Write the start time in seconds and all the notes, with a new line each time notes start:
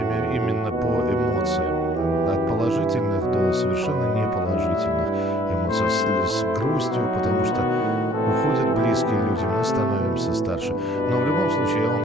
Already playing: A2 F#4
0.09 E2
0.41 F#2
0.71 D#2 B2 F#4
1.33 F#3
1.65 D#3
1.96 E2 E3 G4
2.28 F#2
2.58 G2 E3 E4
3.21 B2 F#3 F#4 D#5
3.53 B2
3.84 F#2 B4 D#5
3.91 C5
3.98 D#5
4.15 A2 F#4
4.46 G2 G3 E4 E5
4.76 A2
5.07 G2 B4
5.68 A2 A3 C4 C5
5.99 G2
6.30 A2 E4 C5
6.60 B2 G4
6.91 B2 F#3 D#4 F#4
7.22 A2
7.52 B2 D#3 B3
7.82 A2
8.13 A2 E3 C4 A4
8.44 C3
8.75 B2 E4 G4
9.05 A2 B3
9.37 A2 A3 A4
9.44 G4
9.50 A4
9.67 C3
9.99 B2 E3 E4
10.30 A2
10.62 G2 B3 D4 B4
10.94 B2
11.26 E3
11.57 D3
11.88 D3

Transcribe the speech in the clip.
именно по эмоциям. От положительных до совершенно неположительных эмоций. С, с грустью, потому что уходят близкие люди, мы становимся старше. Но в любом случае я вам